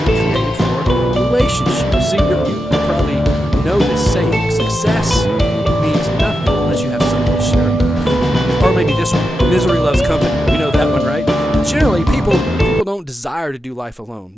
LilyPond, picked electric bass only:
\new Staff \with { instrumentName = "Picked electric bass" } { \clef bass \time 4/4 \key a \minor \tempo 4 = 112 a,,4 a,,16 r16 b,,4 b,,8 r16 c,8 r16 | d,8 r8 d,8. d,8. c,8. d,16 a,,8~ | a,,4 a,,8. a,8. a,,8 r16 a,,8 r16 | gis,,8 r8 gis,,8. gis,,8. e,8 d,8 b,,8 |
a,,4 a,,16 r16 b,,4 b,,8 r16 d,8 r16 | d,8 r8 d,8. d,8. c,8. e,16 a,,8 | }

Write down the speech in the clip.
We're created for relationships. See, you you probably know this saying success means nothing unless you have someone to share it with. Or maybe this one, misery loves company. We know that one, right? And generally, people people don't desire to do life alone.